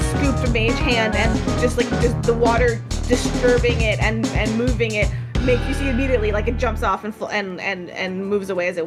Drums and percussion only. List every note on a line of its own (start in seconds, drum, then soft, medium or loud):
0.01 kick loud
0.01 closed hi-hat medium
0.14 snare medium
0.24 kick loud
0.24 closed hi-hat loud
0.36 closed hi-hat soft
0.45 kick loud
0.45 closed hi-hat medium
0.68 snare loud
0.68 closed hi-hat medium
0.81 kick loud
0.91 snare medium
0.91 closed hi-hat medium
1.13 open hi-hat medium
1.25 kick loud
1.35 snare loud
1.35 closed hi-hat medium
1.47 snare loud
1.47 closed hi-hat medium
1.58 closed hi-hat medium
1.70 closed hi-hat soft
1.80 snare medium
1.80 closed hi-hat medium
1.92 snare soft
2.02 kick loud
2.02 closed hi-hat loud
2.23 closed hi-hat medium
2.45 snare loud
2.45 closed hi-hat medium
2.58 kick loud
2.68 closed hi-hat medium
2.91 closed hi-hat medium
3.03 closed hi-hat soft
3.13 snare loud
3.13 closed hi-hat medium
3.25 snare loud
3.25 closed hi-hat medium
3.34 snare loud
3.34 closed hi-hat medium
3.47 snare loud
3.47 closed hi-hat medium
3.57 kick loud
3.57 closed hi-hat medium
3.69 snare medium
3.80 kick loud
3.80 closed hi-hat medium
3.92 closed hi-hat soft
4.01 kick medium
4.01 closed hi-hat medium
4.23 snare loud
4.23 closed hi-hat loud
4.35 kick medium
4.45 snare medium
4.45 closed hi-hat medium
4.67 kick loud
4.67 closed hi-hat medium
4.90 closed hi-hat medium
5.02 kick loud
5.02 closed hi-hat medium
5.35 kick loud
5.35 crash medium